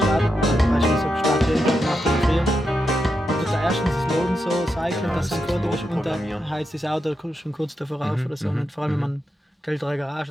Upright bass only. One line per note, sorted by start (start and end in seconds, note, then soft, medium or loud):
0.02 0.16 G1 medium
0.19 0.60 G#1 loud
0.60 0.94 D#2 medium
1.00 1.35 D#2 loud
1.41 1.76 G2 medium
1.82 2.02 F2 loud
2.06 2.20 D#2 medium
2.23 2.58 C#2 loud
2.65 2.99 C2 medium
3.05 3.39 G1 medium
3.46 3.66 G#1 loud
3.70 3.84 A#1 loud
3.86 4.07 C2 medium
4.10 4.24 C#2 loud
4.27 4.62 D#2 loud
4.68 5.02 E2 medium
5.08 5.28 F1 loud
5.33 5.47 G1 medium
5.49 5.69 G#1 medium
5.73 5.87 A#1 medium
5.90 6.24 C2 loud
6.30 6.65 G1 loud
6.72 6.92 G#1 loud
6.95 7.10 A#1 medium
7.13 7.33 C2 medium
7.36 7.50 C#2 medium
7.52 7.76 D#2 loud
7.76 7.91 C2 medium
7.93 8.28 D2 medium